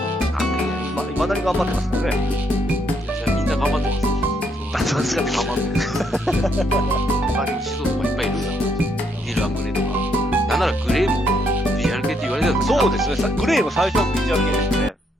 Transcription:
Already playing: G2 C4 A4
0.02 E3 E4, high bongo, high conga
0.20 D2 C4 G4, high bongo, low bongo, high conga, short guiro, claves, maracas
0.39 E3 G3 A3 C4 E4 F#4 F#5, high bongo, high conga, short guiro, maracas
0.58 D3 F#3 A3 D4 F#4, high bongo, high conga, long guiro, claves, maracas
0.78 high bongo, high conga
0.97 D3 A3 D4 F#4 A4, high bongo, high conga, short guiro, maracas
1.16 A1 A3 D4 F#4, high conga, short guiro, maracas
1.35 D4 D5, muted nylon-string guitar stroke, high bongo, high conga, long guiro, claves, maracas
1.54 A1 F#3 F#4, high bongo, high conga, maracas
1.67 low bongo
1.73 G1, high conga, short guiro, maracas
1.92 A3 B3 D4 F#4 B4, low bongo, high conga, short guiro, maracas
2.11 D3 G3 B3 G4, high bongo, high conga, long guiro, claves, maracas
2.30 G3 B3 G4, high bongo, high conga, maracas
2.50 D3 G3 B3 G4, high bongo, high conga, short guiro, maracas
2.68 A1 G3 B3 G4, high bongo, low conga, short guiro, claves, maracas
2.88 muted nylon-string guitar stroke, high bongo, high conga, low conga, long guiro, maracas
3.08 D5, high bongo, high conga
3.26 G1 E3 G3 C4 E4 E5, high bongo, low bongo, high conga, short guiro, claves, maracas
3.46 G3 C4 E4 C#5, high conga, short guiro, maracas
3.64 D3 G3 B3 G4 D5, high bongo, high conga, long guiro, claves, maracas
3.83 G3 B3 G4 G5, high bongo, high conga
4.02 D3 G3 B3 G4 B5, high bongo, high conga, short guiro, maracas
4.22 D2 G3 B3 G4 C6, high bongo, high conga, short guiro, maracas
4.40 muted nylon-string guitar stroke, high bongo, high conga, long guiro, claves, maracas
4.61 high bongo, high conga
4.79 G1 D3 A3 C4 F#4, high bongo, low bongo, high conga, short guiro, maracas
4.97 A3 C4 F#4, high conga, short guiro, maracas
5.16 D3 G3 B3 G4, high bongo, high conga, long guiro, claves, maracas
5.35 G3 B3 G4, high bongo, high conga
5.55 D3 G3 B3 G4, high bongo, high conga, short guiro, maracas
5.74 A1 G3 B3 G4, high bongo, low conga, short guiro, claves, maracas
5.94 muted nylon-string guitar stroke, high bongo, high conga, low conga, long guiro, maracas
6.13 high bongo, high conga, maracas
6.31 G1 E3 G3 C4 E4, high bongo, low bongo, high conga, short guiro, claves, maracas
6.51 G3 C4 E4, short guiro, maracas
6.69 D3 G3 B3 G4 B5, high bongo, high conga, long guiro, claves, maracas
6.89 G3 B3 G4 C6, high conga, maracas
7.08 D3 G3 B3 G4 B5, high bongo, high conga, short guiro, maracas
7.22 A5
7.27 D2 G3 B3 G4, high bongo, high conga, short guiro, maracas
7.35 G5
7.43 F5, muted nylon-string guitar stroke, high conga, claves, maracas
7.47 F#5, high bongo, long guiro
7.66 A4, high bongo, high conga
7.84 G1 D3 A3 C4 F#4 C5, high bongo, low bongo, high conga, short guiro, maracas
8.04 A3 C4 F#4 D5, high conga, short guiro, maracas
8.22 D3 G3 B3 G4, high bongo, high conga, long guiro, claves, maracas
8.41 G3 B3 G4, high bongo, high conga, maracas
8.60 D3 G3 B3 G4, high bongo, high conga, short guiro, maracas
8.79 A1 G3 B3 G4, high bongo, low conga, short guiro, claves, maracas
8.98 muted nylon-string guitar stroke, high bongo, high conga, long guiro, maracas
9.18 high bongo, high conga
9.36 G1 E3 G3 C4 E4, high bongo, low bongo, high conga, short guiro, claves, maracas
9.55 G3 C4 E4, short guiro, maracas
9.74 D3 G3 B3 G4, high bongo, high conga, long guiro, claves, maracas
9.93 G3 B3 G4 C6, high bongo, high conga
10.12 D3 G3 B3 G4 B5, high bongo, high conga, short guiro, maracas
10.32 D2 G3 B3 G4 G#5, high bongo, high conga, short guiro, maracas
10.50 A5, muted nylon-string guitar stroke, high bongo, high conga, long guiro, claves, maracas
10.70 C5, high bongo, high conga
10.88 G1 D3 A3 C4 F#4 E5, high bongo, low bongo, high conga, short guiro, maracas
11.07 A3 C4 F#4 A5, high conga, short guiro, maracas
11.25 D3 G3 B3 G4 B5, high bongo, high conga, long guiro, claves, maracas
11.46 G3 B3 G4 G5, high bongo, high conga, maracas
11.65 D3 G3 B3 G4 D5, high bongo, high conga, short guiro, maracas
11.84 A1 G3 B3 G4 B4, high bongo, low conga, short guiro, claves, maracas
12.03 C5, muted nylon-string guitar stroke, high bongo, high conga, low conga, long guiro, maracas
12.19 D#5
12.23 E5, high bongo, high conga
12.40 G1 E3 G3 C4 E4 G5, high bongo, low bongo, high conga, short guiro, claves, maracas
12.55 B5
12.60 G3 C4 E4, high conga, short guiro, maracas
12.68 A5
12.79 D3 G3 B3 G4 B5, high bongo, high conga, long guiro, claves, maracas
12.98 G3 B3 G4 G5, high bongo, high conga
13.18 D3 G3 B3 G4, high bongo, high conga, short guiro, maracas
13.37 D2 G3 B3 G4, high bongo, high conga, short guiro, maracas
13.56 C6, muted nylon-string guitar stroke, high bongo, high conga, long guiro, claves, maracas
13.76 A5, high bongo, high conga
13.94 G1 D3 A3 C4 F#4 A4 B5, high bongo, low bongo, high conga, short guiro, maracas
14.14 A3 C4 E4 F#4 C5, high conga, short guiro, maracas
14.33 D3 G3 B3 D4 G4 B4, cowbell, high conga, long guiro, claves, maracas
14.52 G3 B3 D4 G4 B4 D5, high conga
14.70 D3 G3 B3 G4 B4, cowbell, high conga, short guiro, maracas
14.75 D4

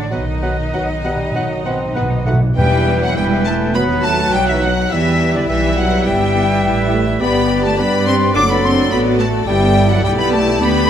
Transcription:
Already playing: D5
0.11 B1 B2 D#3 F#3 B3 D#4 F#4 B4 D#5 F#5
0.20 B2
0.28 B2
0.36 B2
0.42 B2 F#3 B3 F#4 B4 F#5
0.52 B2
0.60 B2
0.73 B1 B2 F#3 B3 F#4 B4 F#5
0.84 B2
0.92 B2
1.00 B2 B4
1.04 B2 G3 B3 F#4 F#5
1.16 B2
1.24 B2
1.31 B1 B2 F#3 B4 F#5
1.36 B2 B3 F#4 F#5
1.47 B2
1.54 B2
1.62 B2 B3 C4 F#4 B4 F#5
1.70 B2
1.78 B2
1.86 B2
1.93 B1 B2 B3 F#4 B4 F#5
2.02 B2
2.10 B2
2.17 B2
2.25 B2 A3 B3 F#4 B4 F#5
2.33 B2
2.41 B2
2.49 B2
2.57 E2 E3 G3 B3 E4 G4 B4 G5
3.02 F#3 F#5
3.17 E1 E3 G3 B3 B4 G5
3.46 A3 A5
3.75 D#2 F#3 B3 F#4 B4 F#5 B5
4.04 A3 A5
4.33 B1 G3 D#4 G5
4.48 E3 E5
4.62 F#3 F#5
4.91 E2 E3 G3 E4 G4 B4 E5
5.35 D3 D5
5.48 B1 E3 G3 G4 B4 E5
5.76 F#3 F#5
6.06 G1 G3 B3 B4 E5 G5
6.35 B3
6.64 A1 G3 E4
6.93 A3
7.21 G1 G3 B3 G4 B4 D5 B5
7.63 A3 A5
7.77 G2 G3 B3 B4 D5 B5
8.06 C4 C6
8.35 F#1 F#3 A3 D4 A4 D5 D6
8.50 B3 B5
8.64 C4 C6
8.91 A1 B3 F#4 D5 B5
9.19 A3 A5
9.47 G1 G3 B3 E4 G4 D5 E5 G5
9.90 F#3 F#5
10.04 B1 G3 B3 G4 D5 G5
10.18 B3 B5
10.32 A3 A5
10.61 D2 G3 A3 B3 D4 G4 D5 B5

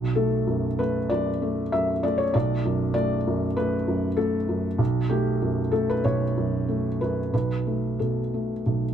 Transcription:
Already playing: B1
0.15 A3 A4
0.47 F#2
0.79 A3 B4
1.10 F#2 D5
1.42 A3
1.72 F#2 E5
2.03 A3 D5
2.18 C#5
2.34 B1 D5
2.65 F#2
2.94 A3 D5
3.27 F#2
3.57 A3 B4
3.88 F#2
4.17 A3 A4
4.49 F#2
4.79 B1
5.10 A3 G4
5.42 F#2
5.72 A3 A4
5.90 B4
6.05 B1 C#5
6.37 F#2
6.68 A3
7.01 F#2 B4
7.34 B1 B4
7.67 A3
7.99 B2 A4
8.34 A3
8.66 B1

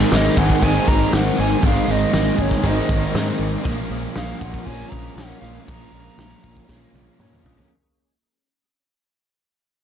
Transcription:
Already playing: G#2 D#3 G#3 A#3 C4 D#4 G#4 A#4 D#5 G#5 C6
0.11 G#1 D#3 G#3 A#3 C4 D#4 D#5, snare, open hi-hat
0.34 G#1 G#3 C4 D#4 G#4 F#5, kick
0.50 kick
0.62 G#1 G#2 D#3 G#3 C4 G#5, kick, open hi-hat
0.66 D#4
0.86 G#1 G#3 A#3 C4 D#4 A#5, kick
1.11 G#1 D#3 G#3 C4 D#4 F#5, snare, open hi-hat
1.37 G#1 G#3 A#3 C4 D#4 G#5
1.61 G#1 G#2 D#3 G#3 C4, kick, open hi-hat
1.65 D#4 F5
1.86 G#1 D#3 G#3 C4 D#4
1.91 D#5
2.11 G#1 D#3 G#3 A#3 C4, snare, open hi-hat
2.16 D#4
2.36 G#1 D#4 G#4, kick
2.40 G#3 C4 C#5
2.51 kick, snare
2.63 G#1 G#2 D#3 G#3 C4, kick, open hi-hat
2.67 D#4 D#5
2.88 G#1 A#3 C4 D#4, kick
2.92 G#3
3.12 G#2 D#3 C4, snare, open hi-hat
3.16 G#3 C4 D#4
3.38 G#1 A#3 C4 D#4
3.44 G#3
3.64 A#1 A#2 F3 G#3 A#3 C#4 F4 F5 G#5 C#6, kick, open hi-hat
3.90 A#1 G#3 A#3 C#4 F4
4.15 A#1 F3 G#3 A#3 C#4 F4 F5, snare, open hi-hat
4.39 A#1 C#4 F4 F#5, kick
4.44 A#3
4.54 kick
4.65 A#1 A#2 F3 A#3 C#4 F4 G#5, kick, open hi-hat
4.89 A#1 G#3 F4 A#5, kick
4.94 A#3 C#4
5.15 A#1 F3 A#3 C#4 F#5, snare, open hi-hat
5.21 C#4 F4
5.40 A#1 G#3 F4 F5
5.45 A#3 C#4
5.67 A#1 A#2 F3 G#3 A#5, kick, open hi-hat
5.71 A#3 C#4 F4
5.92 A#1 G#3 F4
5.97 A#3 C#4
6.17 A#1 F3 G#3 A#3, snare, open hi-hat
6.21 C#4 F4
6.42 A#1 C#4 F4, kick
6.47 A#3
6.57 kick
6.68 A#1 A#2 F3 A#3 C#4, kick, snare
6.72 F4
6.92 A#1 G#3 C#4 F4, high tom
6.97 A#3
7.19 A#2 F3 A#3 C#4, mid tom
7.24 F4
7.33 mid tom
7.43 A#1 G#3 F4, floor tom
7.47 A#3 C#4
7.58 floor tom

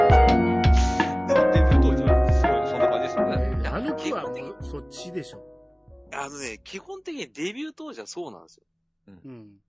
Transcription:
Already playing: C#3 F3 B3 D#4 F#4 G#4 B4 D#5 F5
0.10 A#4 F#5, kick
0.27 F#2 F3 A#3, closed hi-hat
0.64 kick, closed hi-hat
1.00 cross-stick, closed hi-hat
1.29 C#5
1.35 D#4 C5, cross-stick, closed hi-hat
1.56 kick
1.71 C#3 C4 F4, kick, closed hi-hat
2.07 F#4 D#5, kick, closed hi-hat
2.29 kick
2.44 G#4 F5, cross-stick, closed hi-hat
2.80 F#4 D#5, closed hi-hat
3.17 G#2 F#3 C4 F#4 D#5, closed hi-hat
3.35 kick
3.52 kick, closed hi-hat
3.88 D#4 A#4, cross-stick, closed hi-hat
4.24 D#4 B4, cross-stick, closed hi-hat
4.60 C#3 B3 F4, kick, closed hi-hat
4.97 F#4 D#5, closed hi-hat
5.33 D#4 B4, cross-stick, closed hi-hat
5.70 closed hi-hat
5.88 C#5, kick
5.93 F4
6.06 F#2 F3 A#3, closed hi-hat
6.42 kick, closed hi-hat

